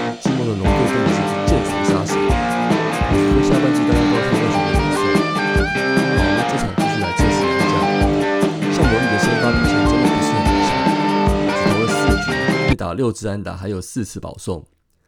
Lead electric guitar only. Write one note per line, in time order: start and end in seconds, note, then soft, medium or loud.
4.55 4.75 G4 medium
4.79 4.96 A#4 medium
4.97 5.16 C5 medium
5.18 5.37 D5 loud
5.39 5.58 G5 medium
5.60 6.38 G5 medium
6.81 7.01 G4 loud
7.04 7.42 A#4 medium
7.44 7.82 C5 medium
7.83 8.02 G4 loud
8.84 9.43 G5 loud
9.43 9.63 F5 loud
9.65 9.85 F5 loud
9.86 10.04 C5 medium
10.04 11.24 A4 loud
11.49 11.68 C5 loud
11.71 11.90 D5 loud
11.91 12.30 F5 medium
12.32 12.51 A#5 loud
12.52 12.71 C6 loud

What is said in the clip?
寂寞的龙队根本是就见谁杀谁。老实说，下半季大家都要看卫权的脸色。好，那这场继续来测试杨将。像魔力的先发表现真的不是很理想，只投了四局，被打六支安打，还有四次保送。